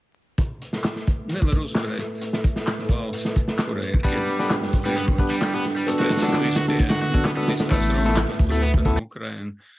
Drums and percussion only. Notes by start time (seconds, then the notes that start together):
0.38 kick, closed hi-hat
0.62 closed hi-hat
0.73 snare
0.83 snare, clap, closed hi-hat
0.96 snare
1.07 kick, closed hi-hat
1.29 closed hi-hat
1.42 kick
1.52 kick, closed hi-hat
1.75 snare, clap, open hi-hat
1.98 snare, closed hi-hat
2.21 closed hi-hat
2.33 snare
2.44 kick, closed hi-hat
2.56 snare
2.67 snare, clap, closed hi-hat
2.79 snare
2.89 kick, closed hi-hat
3.13 closed hi-hat
3.25 snare
3.36 kick, closed hi-hat
3.48 snare
3.58 snare, clap, closed hi-hat
3.82 closed hi-hat
3.94 kick
4.04 kick, closed hi-hat
4.28 closed hi-hat
4.39 snare
4.50 snare, clap, closed hi-hat
4.62 snare
4.73 kick, closed hi-hat
4.96 closed hi-hat
5.08 kick
5.18 kick, closed hi-hat
5.42 snare, clap, open hi-hat
5.65 snare, closed hi-hat
5.88 closed hi-hat
6.00 snare
6.10 snare, closed hi-hat
6.17 snare, closed hi-hat
6.22 snare, closed hi-hat
6.28 snare, closed hi-hat
6.33 snare, clap, closed hi-hat
6.44 snare
6.56 snare, closed hi-hat
6.68 snare
6.79 kick, closed hi-hat
6.90 snare, closed hi-hat
7.02 snare
7.14 kick, closed hi-hat
7.25 snare, clap, closed hi-hat
7.48 snare, closed hi-hat
7.60 snare, closed hi-hat
7.71 kick, closed hi-hat
7.94 closed hi-hat
8.05 snare
8.16 snare, clap, closed hi-hat
8.28 snare
8.39 kick, closed hi-hat
8.62 closed hi-hat
8.74 kick
8.85 kick, closed hi-hat